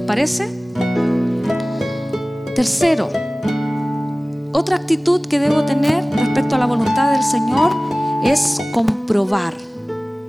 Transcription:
Already playing: B2 F#3 F#4 D5
0.75 B2 F#3
0.79 F#4 F#5
1.43 C#3 A3
1.48 E4 E5
1.81 C#5
2.13 A4
2.47 C#5
2.81 D5
3.14 E5
3.43 D3 A3
3.47 D4 F#5
5.45 D3 A3
5.50 D4 D5
6.12 D3 A3
6.16 D4 F#5
6.81 D3 A3
6.85 D4 A5
7.51 D3 A3
7.55 F4 B5
7.91 A5
8.25 G#5
8.59 F#5

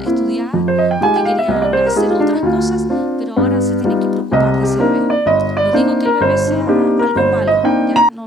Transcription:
0.05 A#3 C4 E4
0.54 F2
0.68 C5
0.78 D#5
0.91 G5
1.01 G#3 D#4 F4 G4 G#5
1.16 G5
1.25 F5
1.39 E5
1.48 C2 D#5
1.62 D5
1.73 C5
1.86 A#4
1.96 G#3 D#4 F4 G4 G#4
2.10 F4
2.20 D4
2.34 D#4
2.42 D2 F4
2.90 C4 D4 F4
3.36 G2 B3
3.84 G3 B3 D#4 F4
4.32 C2 C3 D#5
4.63 G4
4.79 A#3 C4 D4 D#4 A#4
5.10 D5
5.26 G1 D#5
5.57 D5
5.73 A#3 C4 D4 D#4 C5
6.05 A#4
6.21 G1 C5
6.47 D4
6.52 D#4
6.66 A#3 C4 D4 D#4 G4
6.99 A#4
7.15 G1 C5
7.47 D#5
7.63 A#3 C4 D4 D#4 G5
7.96 A#5

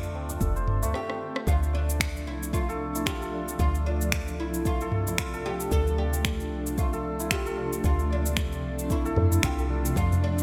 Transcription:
Already playing: F2 D3 A3 C4 D4 F4 A4 C5
0.03 cabasa
0.14 D2, tabla na
0.29 D4, tabla na, tabla ge, cabasa
0.41 F1 A4, kick, cabasa
0.56 C5, cabasa
0.68 mid tom
0.82 D2 A3, cabasa
0.94 G4, cross-stick
1.10 cross-stick
1.36 cross-stick
1.47 D2 C3 F3 A3 D4 F4, kick, cabasa
1.63 cabasa
1.73 D4 D5
1.90 cabasa
2.00 finger snap, kick, cabasa
2.17 cabasa
2.26 C2 E4
2.43 cabasa
2.53 A3 F4, kick, cabasa
2.69 A4, cabasa
2.95 E4, cabasa
3.06 F4 G4, finger snap, kick, cabasa
3.22 A4, cabasa
3.33 D4
3.48 cabasa
3.59 D2 D4 F4, kick, cabasa
3.75 cabasa
3.86 D4 D5
4.01 cabasa
4.12 finger snap, kick, cabasa
4.28 cabasa
4.39 C2 E4
4.54 cabasa
4.65 A3 F4, kick, cabasa
4.81 A4, cabasa
4.92 mid tom
5.07 E4, cabasa
5.18 F4, finger snap, kick, cabasa
5.33 A4, cabasa
5.45 D4 G4
5.60 cabasa
5.71 D2 D4 A4, kick, cabasa
5.87 cabasa
5.98 G4 D5
6.13 cabasa
6.25 finger snap, kick, cabasa
6.40 cabasa
6.51 C2
6.67 cabasa
6.78 A3 F4, kick, cabasa
6.93 A4, cabasa
7.20 E4, cabasa
7.31 F4 G4, finger snap, kick, cabasa
7.46 A4, cabasa
7.57 D4
7.73 cabasa
7.84 D2 D4 F4, kick, cabasa
7.99 cabasa
8.10 D4 D5
8.26 cabasa
8.37 finger snap, kick, cabasa
8.52 cabasa
8.64 C2
8.79 cabasa
8.90 A3 E4, kick, cabasa
9.05 A4, cabasa
9.16 F2, mid tom
9.32 E4, cabasa
9.43 C2 F4 G4, finger snap, kick, cabasa
9.59 A4, cabasa
9.70 D4
9.85 cabasa
9.96 F2 D4 F4, kick, cabasa
10.12 tabla tin, tabla ge, cabasa
10.22 D4 D5, tabla na, tabla tin
10.39 cabasa

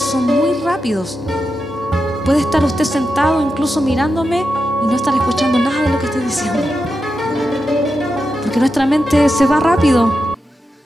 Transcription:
Already playing: C#2 G#2 C4
0.28 C#4
0.62 tabla tin
1.26 A4, tabla tin, tabla ge
1.59 C#5
1.92 G#4, tabla na, tabla ge
2.24 C#5, tabla ge
2.57 F#4, tabla tin, tabla ge
2.91 C#5, tabla na
3.23 C#2 G#2 D4, tabla na, tabla ge
3.90 tabla tin, tabla ge
4.24 C#5
4.54 C#5, tabla na
4.88 C#5, tabla na
5.20 F#4, tabla na, tabla ge
5.37 D5
5.53 C#5
5.70 C5
5.85 A4, tabla tin, tabla ge
6.03 G#4
6.21 F#4
6.37 F4
6.51 D4, tabla te
6.57 C#4
6.63 D4
6.68 F4, tabla te
6.85 F#4, tabla ke
7.01 G#4, tabla te
7.17 A4, tabla te
7.35 A3
7.49 C4, tabla te
7.67 C#4
7.82 D4, tabla tin
8.00 F4
8.16 F#4, tabla na
8.34 G#4
8.49 A4, tabla tin
8.80 C#5
9.06 C5
9.12 A4 C#5, tabla tin, tabla ge
9.45 tabla na
9.61 tabla ke
9.78 A4 C#5, tabla na, tabla ge
9.92 G#4
10.09 C#5, tabla ge

